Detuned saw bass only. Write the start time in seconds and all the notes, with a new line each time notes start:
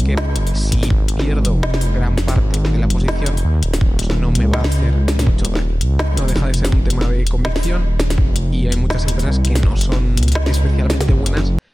0.00 C#2
0.36 F#1
0.54 G#1
0.90 G#1
1.45 F1
2.36 G#1
2.90 F1
3.45 D#2
3.63 D#1
3.81 D#1
4.36 C#2
5.27 D#1
5.81 C#2
6.18 D#1
6.36 F1
6.72 F1
7.27 D#1
8.18 F1
8.72 D#1
9.27 C2
9.45 C2
9.63 F#1
10.18 C#2
11.09 F#1